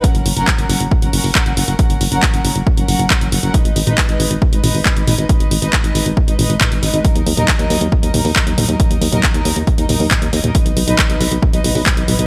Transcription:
<<
  \new Staff \with { instrumentName = "String section" } { \time 4/4 \key ees \minor \tempo 4 = 137 <ges des' bes' ges''>8 r16 <ges des' bes' ges''>8 <ges des' bes' ges''>8 r8 <ges des' bes' ges''>16 <ges des' bes' ges''>8 <ges des' bes' ges''>16 <ges des' bes' ges''>16 <ges des' bes' ges''>16 <ges des' bes' ges''>16 | <ges des' bes' ges''>8 r16 <ges des' bes' ges''>8 <ges des' bes' ges''>8 r8 <ges des' bes' ges''>16 <ges des' bes' ges''>8 <ges des' bes' ges''>16 <ges des' bes' ges''>16 <ges des' bes' ges''>16 <ges des' bes' ges''>16 | <aes ees' ces'' ees''>8 r16 <aes ees' ces'' ees''>8 <aes ees' ces'' ees''>8 r8 <aes ees' ces'' ees''>16 <aes ees' ces'' ees''>8 <aes ees' ces'' ees''>16 <aes ees' ces'' ees''>16 <aes ees' ces'' ees''>16 <aes ees' ces'' ees''>16 | <aes ees' ces'' ees''>8 r16 <aes ees' ces'' ees''>8 <aes ees' ces'' ees''>8 r8 <aes ees' ces'' ees''>16 <aes ees' ces'' ees''>8 <aes ees' ces'' ees''>16 <aes ees' ces'' ees''>16 <aes ees' ces'' ees''>16 <aes ees' ces'' ees''>16 |
<ges ees' bes' ees''>8 r16 <ges ees' bes' ees''>8 <ges ees' bes' ees''>8 r8 <ges ees' bes' ees''>16 <ges ees' bes' ees''>8 <ges ees' bes' ees''>16 <ges ees' bes' ees''>16 <ges ees' bes' ees''>16 <ges ees' bes' ees''>16 | <ges ees' bes' ees''>8 r16 <ges ees' bes' ees''>8 <ges ees' bes' ees''>8 r8 <ges ees' bes' ees''>16 <ges ees' bes' ees''>8 <ges ees' bes' ees''>16 <ges ees' bes' ees''>16 <ges ees' bes' ees''>16 <ges ees' bes' ees''>16 | <fis dis' b' dis''>8 r16 <fis dis' b' dis''>8 <fis dis' b' dis''>8 r8 <fis dis' b' dis''>16 <fis dis' b' dis''>8 <fis dis' b' dis''>16 <fis dis' b' dis''>16 <fis dis' b' dis''>16 <fis dis' b' dis''>16 | }
  \new Staff \with { instrumentName = "FM bass" } { \clef bass \time 4/4 \key ees \minor r16 ges,,16 ges,,16 ges,,16 r16 ges,,16 ges,,16 ges,,16 r16 ges,,16 ges,,16 ges,,16 r16 ges,,16 ges,,16 ges,,16 | r16 ges,,16 ges,,16 ges,,16 r16 ges,,16 ges,,16 ges,,16 r16 ges,,16 ges,,16 ges,,16 r16 ges,,16 ges,,16 ges,,16 | r16 aes,,16 aes,,16 aes,,16 r16 aes,,16 aes,,16 aes,,16 r16 aes,,16 aes,,16 aes,,16 r16 aes,,16 aes,,16 aes,,16 | r16 aes,,16 aes,,16 aes,,16 r16 aes,,16 aes,,16 aes,,16 r16 aes,,16 aes,,16 aes,,16 r16 aes,,16 aes,,16 aes,,16 |
r16 ees,16 ees,16 ees,16 r16 ees,16 ees,16 ees,16 r16 ees,16 ees,16 ees,16 r16 ees,16 ees,16 ees,16 | r16 ees,16 ees,16 ees,16 r16 ees,16 ees,16 ees,16 r16 ees,16 ees,16 ees,16 r16 ees,16 ees,16 ees,16 | r16 b,,16 b,,16 b,,16 r16 b,,16 b,,16 b,,16 r16 b,,16 b,,16 b,,16 r16 b,,16 b,,16 b,,16 | }
  \new DrumStaff \with { instrumentName = "Drums" } \drummode { \time 4/4 <hh bd>16 hh16 hho16 hh16 <hc hh bd>16 hh16 hho16 hh16 bd16 hh16 hho16 hho16 <hc hh bd>16 hh16 hho16 hh16 | <hh bd>16 hh16 hho16 hh16 <hc hh bd>16 hh16 hho16 hh16 bd16 hh16 hho16 hh16 <hc hh bd>16 hh16 hho16 hh16 | <hh bd>16 hh16 hho16 <hh toml>16 <hc hh bd>16 hh16 hho16 hh16 bd16 hh16 <hho toml>16 hho16 <hc hh bd>16 hh16 <hho toml>16 hh16 | <hh bd>16 hh16 hho16 hh16 <hc hh bd>16 hh16 hho16 hh16 bd16 hh16 <hho toml>16 hh16 <hc hh bd toml>16 hh16 hho16 hh16 |
<hh bd>16 hh16 hho16 <hh toml>16 <hc hh bd>16 hh16 hho16 hh16 bd16 hh16 <hho toml>16 hho16 <hc hh bd>16 hh16 <hho toml>16 hh16 | <hh bd>16 hh16 hho16 <hh toml>16 <hc hh bd>16 hh16 hho16 hh16 <hh bd>16 hh16 <hho toml>16 hho16 <hc hh bd toml>16 hh16 hho16 <hh toml>16 | <hh bd>16 hh16 hho16 <hh toml>16 <hc hh bd>16 hh16 hho16 hh16 bd16 hh16 <hho toml>16 hho16 <hc hh bd>16 hh16 <hho toml>16 hh16 | }
>>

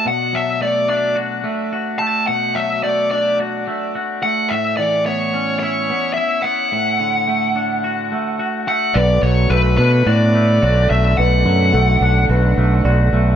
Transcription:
<<
  \new Staff \with { instrumentName = "Lead electric guitar" } { \time 4/4 \key b \minor \tempo 4 = 108 fis''8 e''8 d''8 d''8 r4. a''8 | fis''8 e''8 d''8 d''8 r4. fis''8 | e''8 d''8 cis''4 cis''4 e''8 fis''8~ | fis''2.~ fis''8 fis''8 |
d''8 cis''8 b'8 b'8 d''4. e''8 | fis''2 r2 | }
  \new Staff \with { instrumentName = "Felt piano" } { \time 4/4 \key b \minor r1 | r1 | r1 | r1 |
b'4 b'4 d''4 cis''4 | b'4 a'4 b'4 d''4 | }
  \new Staff \with { instrumentName = "String section" } { \time 4/4 \key b \minor << { r1 | r1 | r1 | r1 |
b1 | d'1 | } \\ { r1 | r1 | r1 | r1 |
<d a>1~ | <d a>1 | } >> }
  \new Staff \with { instrumentName = "Clean electric guitar" } { \time 4/4 \key b \minor b,8 fis8 a8 d'8 fis'8 a8 fis'8 a8 | b,8 fis8 a8 d'8 fis'8 a8 fis'8 a8 | a,8 e8 b8 cis'8 e'8 b8 e'8 b8 | a,8 d8 a8 d'8 fis'8 a8 fis'8 a8 |
b,8 fis8 a8 d'8 fis'8 a8 fis'8 a8 | b,8 fis8 a8 d'8 fis'8 a8 fis'8 a8 | }
  \new Staff \with { instrumentName = "Fingered electric bass" } { \clef bass \time 4/4 \key b \minor r1 | r1 | r1 | r1 |
b,,8 b,,8 b,,8 b,8 a,4 b,,8 b,,8 | b,,8 fis,8 b,,8 b,,8 b,,8 b,,8 b,,8 b,,8 | }
>>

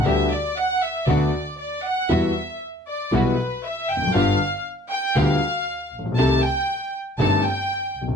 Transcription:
<<
  \new Staff \with { instrumentName = "Violin section" } { \time 4/4 \key g \major \tempo 4 = 118 e''8 d''8 fis''8 e''8 d''4 d''8 fis''8 | e''4 r8 d''8 b'4 e''8 g''8 | f''4 r8 g''8 f''4. r8 | a''8 g''4 r8 a''8 g''4 r8 | }
  \new Staff \with { instrumentName = "String section" } { \time 4/4 \key g \major <b d' g'>8 r4. <b d' fis'>8 r4. | <g e' fis'>8 r4. <g e' fis'>8 r4. | <b f' g'>8 r4. <b f' g'>8 r4. | <c' ees' a'>8 r4. <c' ees' a'>8 r4. | }
  \new Staff \with { instrumentName = "Grand piano" } { \clef bass \time 4/4 \key g \major <d, d g b g'>8 r4. <d, d a b fis'>8 r4. | <e, e g b fis'>8 r4. <b,, b, e g b fis'>8 r4 r32 e,32 f,32 fis,32 | <g,, g, d g b f'>8 r4. <d, d g b f'>8 r4 r32 a,,32 bes,,32 b,,32 | <c, c ees a c' g'>8 r4. <g,, g, ees a c' g'>8 r4 r32 b,,32 c,32 r32 | }
  \new Staff \with { instrumentName = "Double bass" } { \clef bass \time 4/4 \key g \major d,8 r4. d,8 r4. | e,8 r4. b,,8 r4 f,,8 | g,,8 r4. d,8 r4 bes,,8 | c,8 r4. g,,8 r4 c,8 | }
>>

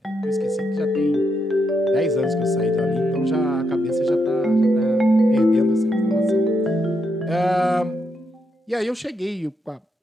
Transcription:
<<
  \new Staff \with { instrumentName = "Marimba" } { \time 12/8 \key g \mixolydian \tempo 4. = 108 r8 a'8 b'4 a'4 g'4. d''4 a'8~ | a'8 g'8 a'4 g'4 f'4. c''4 g'8~ | g'8 b'8 c''4 b'4 g'4. d''4 a'8~ | a'8 f'8 g'4 f'4 c''4. g''4 d''8 | }
  \new Staff \with { instrumentName = "Marimba" } { \time 12/8 \key g \mixolydian g4 r8 g4 d'4 r8 g'4 g'4 | f4 r8 f4 c'4 r8 f'4 f'4 | a4 r8 a4 e'8 r4 g4 g'4 | e4 r8 e4 b8 r4 c'4 c''4 | }
>>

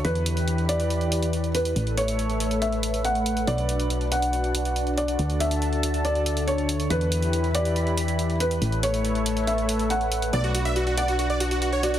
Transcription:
<<
  \new Staff \with { instrumentName = "Felt piano" } { \time 4/4 \key b \minor \tempo 4 = 140 b'4. d''2 b'8~ | b'8 cis''4. e''4 fis''4 | d''4. fis''2 d''8~ | d''8 e''4. d''4 cis''4 |
b'4. d''2 b'8~ | b'8 cis''4. e''4 fis''4 | d''4. fis''2 d''8 | }
  \new Staff \with { instrumentName = "Analog synth pad" } { \time 4/4 \key b \minor << { <e e' b' b''>1 | <a a' cis'' e''>1 | fis'1 | <d a' a''>1 |
<e e' b' b''>1 | <a a' cis'' e''>1 | fis'1 | } \\ { g'1 | b'1 | d'1~ | d'1 |
g'1 | b'1 | d'1 | } >> }
  \new Staff \with { instrumentName = "Supersaw synth" } { \time 4/4 \key b \minor r1 | r1 | r1 | r1 |
r1 | r1 | d''16 fis'16 fis'16 e''16 fis'16 fis'16 d''16 fis'16 fis'16 d''16 fis'16 fis'16 fis'16 cis''16 fis'16 fis'16 | }
  \new Staff \with { instrumentName = "FM bass" } { \clef bass \time 4/4 \key b \minor e,1 | a,,1 | b,,1 | d,1 |
e,1 | a,,1 | b,,1 | }
  \new DrumStaff \with { instrumentName = "Drums" } \drummode { \time 4/4 hh16 hh16 hh16 hh16 hh16 hh16 hh16 hh16 hh16 hh16 hh16 hh16 hh16 hh16 hh16 hh16 | hh16 hh16 hh16 hh16 hh16 hh16 hh16 hh16 hh16 hh16 hh16 hh16 hh16 hh16 hh16 hh16 | hh16 hh16 hh16 hh16 hh16 hh16 hh16 hh16 hh16 hh16 hh16 hh16 hh16 hh16 hh16 hh16 | hh16 hh16 hh16 hh16 hh16 hh16 hh16 hh16 hh16 hh16 hh16 hh16 hh16 hh16 hh16 hh16 |
hh16 hh16 hh16 hh16 hh16 hh16 hh16 hh16 hh16 hh16 hh16 hh16 hh16 hh16 hh16 hh16 | hh16 hh16 hh16 hh16 hh16 hh16 hh16 hh16 hh16 hh16 hh16 hh16 hh16 hh16 hh16 hh16 | hh16 hh16 hh16 hh16 hh16 hh16 hh16 hh16 hh16 hh16 hh16 hh16 hh16 hh16 hh16 hh16 | }
>>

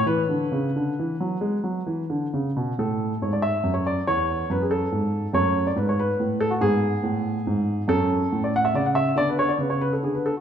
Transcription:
<<
  \new Staff \with { instrumentName = "Grand piano" } { \time 12/8 \key a \major \tempo 4. = 93 b'1~ b'4. r8 | a'4 cis''16 d''16 e''8. cis''16 d''8 cis''4 b'16 gis'16 a'4. | cis''8. d''16 b'16 cis''16 b'4 a'16 fis'16 gis'2. | a'4~ a'16 d''16 fis''16 e''16 d''16 fis''16 e''8 d''16 b'16 cis''16 d''16 b'16 cis''16 b'16 a'16 gis'16 b'16 a'16 fis'16 | }
  \new Staff \with { instrumentName = "Grand piano" } { \clef bass \time 12/8 \key a \major << { r1. | a1. | a2. b2. | cis'2. b2. | } \\ { e8 d8 cis8 d8 e8 fis8 gis8 fis8 e8 d8 cis8 b,8 | a,4 gis,4 fis,4 e,4 fis,4 gis,4 | fis,4 gis,4 a,4 gis,4 a,4 gis,4 | fis,4 a,4 cis4 d4 cis4 d4 | } >> }
>>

